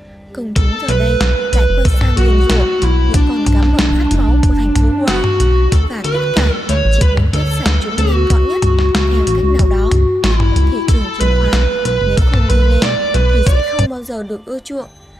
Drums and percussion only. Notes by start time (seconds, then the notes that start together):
0.56 kick, closed hi-hat
0.88 closed hi-hat
1.21 snare, closed hi-hat
1.53 closed hi-hat
1.85 kick, closed hi-hat
2.01 mid tom
2.17 closed hi-hat
2.50 snare, closed hi-hat
2.82 closed hi-hat
3.14 kick, closed hi-hat
3.46 closed hi-hat, mid tom
3.63 snare
3.79 snare, closed hi-hat
4.11 closed hi-hat
4.43 kick, closed hi-hat
4.76 closed hi-hat, mid tom
5.08 snare, closed hi-hat
5.24 mid tom
5.40 closed hi-hat
5.72 kick, closed hi-hat
6.04 closed hi-hat
6.37 snare, closed hi-hat
6.69 closed hi-hat
7.01 kick, closed hi-hat
7.17 mid tom
7.33 closed hi-hat
7.66 snare, closed hi-hat
7.98 closed hi-hat
8.30 kick, closed hi-hat
8.62 closed hi-hat, mid tom
8.79 snare
8.95 snare, closed hi-hat
9.27 closed hi-hat
9.59 kick, closed hi-hat
9.91 closed hi-hat, mid tom
10.24 snare, closed hi-hat
10.40 mid tom
10.56 closed hi-hat
10.88 kick, closed hi-hat
11.21 closed hi-hat
11.53 snare, closed hi-hat
11.85 closed hi-hat
12.17 kick, closed hi-hat
12.34 mid tom
12.50 closed hi-hat
12.82 snare, closed hi-hat
13.14 closed hi-hat
13.47 kick, closed hi-hat
13.79 closed hi-hat, mid tom